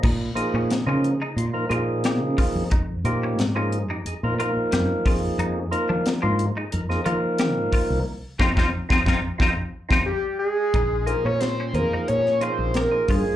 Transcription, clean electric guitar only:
\new Staff \with { instrumentName = "Clean electric guitar" } { \time 4/4 \key bes \dorian \tempo 4 = 90 ees'8 r16 des'8 des'8 ees'8 r16 f'8 g'8 f'8 | ees'8 r16 des'8 des'8 ees'8 r16 f'8 g'8 f'8 | ees'8 r16 d'8 d'8 ees'8 r16 f'8 g'8 f'8 | r8 <c' ees' f'>16 <c' ees' f'>16 r16 <c' ees' f'>16 <c' ees' f'>16 r16 <c' ees' f'>16 r8 <c' ees' f'>16 r4 |
ees'8 r16 des'8 des'8 ees'8 r16 f'8 g'8 f'8 | }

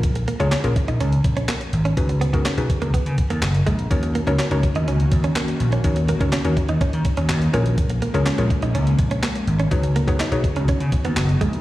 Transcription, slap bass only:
\new Staff \with { instrumentName = "Slap bass" } { \clef bass \time 4/4 \key ees \minor \tempo 4 = 124 bes,,8. des,16 r16 bes,,16 r16 bes,,16 des,8 bes,,8 r8 aes,,8 | des,8. des,16 r16 ces,16 r16 des,16 r16 des16 r16 ees,16 ges,,8 bes,,8 | ees,8. des,16 r16 des,16 r16 ees,16 des,8 ees,8 r8 bes,,8 | ees,8. des,16 r16 ees,16 r16 ees,16 r16 ees16 r16 ees,16 ees,8 bes,,8~ |
bes,,8. des,16 r16 bes,,16 r16 bes,,16 des,8 bes,,8 r8 aes,,8 | des,8. des,16 r16 ces,16 r16 des,16 r16 des16 r16 ees,16 ges,,8 bes,,8 | }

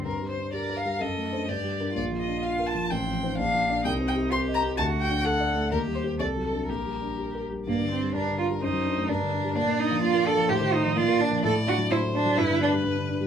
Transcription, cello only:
\new Staff \with { instrumentName = "Cello" } { \time 2/4 \key g \minor \tempo 4 = 127 r4 bes'4 | a'4 g'4 | f'2 | c'4 d'4 |
ees'4 g'4 | fis'4 a'4 | g'4 a'4 | g'4. r8 |
bes8 c'8 d'8 f'8 | ees'4 d'4 | d'8 ees'8 f'8 a'8 | g'8 ees'8 f'8 d'8 |
\key g \major a'8 fis'8 e'8 d'8 | e'8 d'8 r4 | }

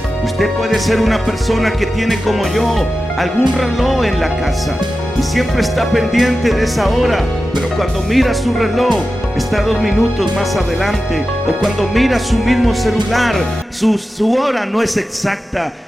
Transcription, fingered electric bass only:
\new Staff \with { instrumentName = "Fingered electric bass" } { \clef bass \time 4/4 \key ges \lydian \tempo 4 = 88 ges,,4 ges,,8 ges,,8 ges,,8 ges,,8 ges,,8 ees,8~ | ees,4 ees,8 ees,8 ees,8 ees,8 ees,8 ees,8 | ees,4 ees,8 ees,8 ees,8 ees,8 ees,8 ees,8 | ges,,4 ges,,8 ges,,8 ges,,8 ges,,8 ges,,8 ges,,8 |
ges,,4 ges,,8 ges,,8 ges,,8 ges,,8 ges,,8 ees,8 | }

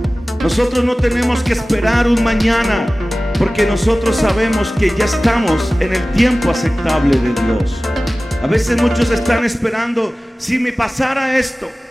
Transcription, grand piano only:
\new Staff \with { instrumentName = "Grand piano" } { \time 4/4 \key d \phrygian \tempo 4 = 127 r1 | r8 <g d' f' bes'>8. <g d' f' bes'>16 <g d' f' bes'>16 r8. <g d' f' bes'>4 <g d' f' bes'>16 r16 | r8 <g c' ees' c''>8. <g c' ees' c''>16 <g c' ees' c''>16 r8. <g c' ees' c''>4 <g c' ees' c''>16 r16 | r8 <bes c' f' c''>8. <bes c' f' c''>16 <bes c' f' c''>16 r8. <bes c' f' c''>4 <bes c' f' c''>16 r16 |
r8 <a d' f' c''>8. <a d' f' c''>16 <a d' f' c''>16 r8. <a d' f' d''>4 <a d' f' d''>16 r16 | }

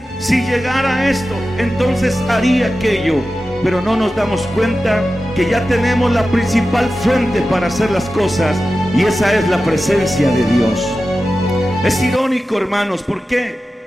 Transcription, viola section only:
\new Staff \with { instrumentName = "Viola section" } { \time 4/4 \key fis \minor \tempo 4 = 59 <a a'>16 <cis' fis'>16 <a a'>16 <cis' fis'>16 <a a'>16 <cis' fis'>16 <a a'>16 <cis' fis'>16 <a a'>16 <cis' fis'>16 <a a'>16 <cis' fis'>16 <a a'>16 <cis' fis'>16 <a a'>16 <cis' fis'>16 | <b b'>16 <cis' cis''>16 <b b'>16 <cis' cis''>16 <b b'>16 <cis' cis''>16 <b b'>16 <cis' cis''>16 <b b'>16 <cis' cis''>16 <b b'>16 <cis' cis''>16 <b b'>16 <cis' cis''>16 <b b'>16 <cis' cis''>16 | <a a'>16 <cis' fis'>16 <a a'>16 <cis' fis'>16 <a a'>16 <cis' fis'>16 <a a'>16 <cis' fis'>16 <a a'>16 <cis' fis'>16 <a a'>16 <cis' fis'>16 <a a'>16 <cis' fis'>16 <a a'>16 <cis' fis'>16 | }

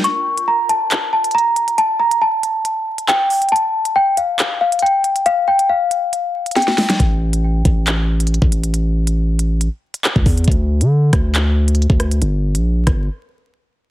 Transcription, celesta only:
\new Staff \with { instrumentName = "Celesta" } { \time 4/4 \key g \dorian \tempo 4 = 138 cis'''4 bes''8 a''4 a''8 bes''4 | a''8 bes''8 a''2 g''4 | a''4 g''8 f''4 f''8 g''4 | f''8 g''8 f''2 g''4 |
r1 | r1 | r1 | r1 | }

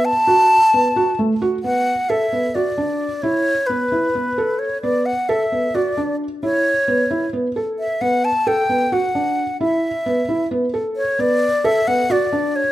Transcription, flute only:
\new Staff \with { instrumentName = "Flute" } { \time 7/8 \key b \minor \tempo 4 = 132 a''2~ a''8 r4 | fis''4 e''4 d''4. | cis''4 b'2 cis''8 | d''8 fis''8 e''4 d''4 r8 |
cis''2 r4 e''8 | fis''8 a''8 g''4 fis''4. | e''2 r4 cis''8 | d''4 e''8 fis''8 d''4 cis''8 | }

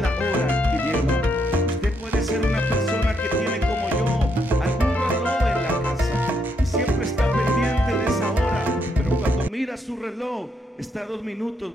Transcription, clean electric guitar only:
\new Staff \with { instrumentName = "Clean electric guitar" } { \time 4/4 \key f \major \tempo 4 = 202 d''8 c''4 f''4 e''8 d''8 c''8 | bes'4. r2 r8 | d''8 c''4 e''8 e''8 c''4 c''8 | f''2.~ f''8 r8 |
a'8 a'8 c''8 c''4 c''8 a'8 a'8 | f'4. r2 r8 | bes'8 g'4 e''4 c''8 bes'8 a'8 | f'4. r2 r8 | }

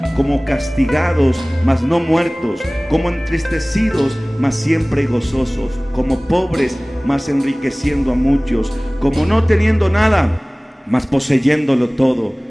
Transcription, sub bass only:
\new Staff \with { instrumentName = "Sub bass" } { \clef bass \time 12/8 \key e \minor \tempo 4. = 46 a,,4 e,8 e,8 r4 a,,4. a,4. | e,,4 b,,8 b,,8 r4 e,,4. e,4. | }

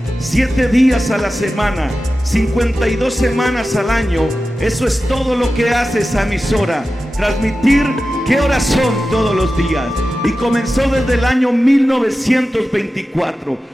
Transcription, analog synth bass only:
\new Staff \with { instrumentName = "Analog synth bass" } { \clef bass \time 4/4 \key bes \lydian \tempo 4 = 106 bes,8 bes,,16 bes,,16 r8 bes,,16 r4 f,,16 bes,,16 r16 c,8~ | c,8 c,16 c,16 r8 c,16 r4 g,,16 c,16 r16 bes,8~ | bes,8 bes,,16 bes,,16 r8 bes,,16 r4 f,,16 bes,,16 f,,16 bes,16 r16 | r8 f,,16 f,,16 r8 f,,16 r4 c,16 f,,16 r16 bes,8~ |
bes,8 bes,,16 bes,,16 r8 bes,,16 r4 f,,16 bes,,16 r16 c,8 | }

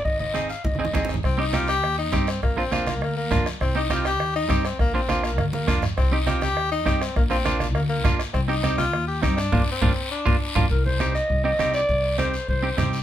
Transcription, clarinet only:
\new Staff \with { instrumentName = "Clarinet" } { \time 4/4 \key c \minor \tempo 4 = 203 ees''8 ees''4 f''8 ees''8 ees''4 r8 | r1 | r1 | r1 |
r1 | r1 | r1 | r1 |
r1 | bes'8 c''4 ees''4 ees''4 d''8~ | d''4 c''4 c''4. r8 | }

